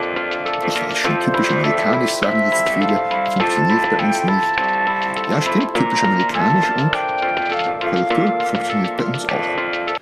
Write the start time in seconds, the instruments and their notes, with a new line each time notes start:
Already playing: cello F2, kora A#2 D4 F4 A4, accordion A#2 F3 A3 D4
0.02 shaker
0.16 kora F4, kick, closed hi-hat
0.31 closed hi-hat, shaker
0.45 kora A4, closed hi-hat, shaker
0.53 closed hi-hat
0.60 cello F2, shaker
0.75 cello A#2, kora F4, closed hi-hat
0.91 closed hi-hat, shaker
1.04 cello F2, accordion C3, kora F3 A4, flute C5, kick, closed hi-hat, shaker
1.20 shaker
1.34 cello F2, kora E4, kick, closed hi-hat
1.49 closed hi-hat, shaker
1.63 kora A4, flute E5, closed hi-hat, shaker
1.79 shaker
1.88 accordion C5
1.93 kora E4, kick
2.08 closed hi-hat, shaker
2.22 kora C4, flute E5, finger snap, closed hi-hat, shaker
2.31 shaker
2.51 cello C2, kora E4, closed hi-hat
2.66 cello C2, kick, closed hi-hat, shaker
2.81 kora A4, flute F5, closed hi-hat, shaker
2.89 closed hi-hat
2.96 cello C2, low conga, shaker
3.10 cello C2, kora E4, closed hi-hat
3.26 closed hi-hat, shaker
3.31 shaker
3.36 cello F2, kora F3, shaker
3.40 kora A4, flute A5, kick, closed hi-hat, shaker
3.45 shaker
3.50 shaker
3.55 shaker
3.69 cello F2, kora E4, closed hi-hat
3.84 kick, closed hi-hat, low conga, shaker
3.99 kora A4, flute G5, closed hi-hat, shaker
4.14 shaker
4.28 kora E4, flute A5, kick
4.43 closed hi-hat, low conga, shaker
4.48 shaker
4.53 cello C2, shaker
4.58 kora C4, finger snap, closed hi-hat, shaker
4.63 shaker
4.68 shaker
4.72 shaker
4.87 kora E4, kick, closed hi-hat
5.02 closed hi-hat, shaker
5.16 kora A4, closed hi-hat, shaker
5.24 closed hi-hat
5.31 cello C2, shaker
5.45 cello F2, kora E4, closed hi-hat
5.60 closed hi-hat, shaker
5.75 cello A#2, kora A#2, accordion A#2, flute A#5, kick, closed hi-hat, shaker
5.90 shaker
5.97 accordion D4
6.04 cello A#2, kora F4, kick, closed hi-hat
6.20 closed hi-hat, shaker
6.34 kora A4, flute A5, closed hi-hat, shaker
6.49 shaker
6.63 kora F4, kick
6.78 closed hi-hat, shaker
6.93 kora D4, flute G5, finger snap, closed hi-hat, shaker
7.08 shaker
7.18 shaker
7.22 cello F2, kora F4, closed hi-hat
7.28 shaker
7.37 cello F2, kick, closed hi-hat, shaker
7.41 shaker
7.45 shaker
7.49 kora A4, closed hi-hat, shaker
7.52 flute F5, shaker
7.56 closed hi-hat, shaker
7.60 shaker
7.63 cello F2, low conga, shaker
7.67 shaker
7.80 cello F2, kora F4, flute F5, closed hi-hat
7.96 closed hi-hat, shaker
8.10 cello A#2, kora A#2 A4, kick, closed hi-hat, shaker
8.26 shaker
8.39 cello A#2, kora F4, closed hi-hat
8.55 kick, closed hi-hat, low conga, shaker
8.69 kora A4, closed hi-hat, shaker
8.84 closed hi-hat, shaker
8.99 kora F4, kick
9.14 closed hi-hat, low conga, shaker
9.28 cello F2, kora D4, finger snap, closed hi-hat, shaker
9.44 shaker
9.58 kora F4, kick, closed hi-hat
9.73 closed hi-hat, shaker
9.87 kora A4, closed hi-hat, shaker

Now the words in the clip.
Ich weiß schon, typisch amerikanisch sagen jetzt viele, funktioniert bei uns nicht. Ja, stimmt, typisch amerikanisch und Korrektur funktioniert bei uns auch.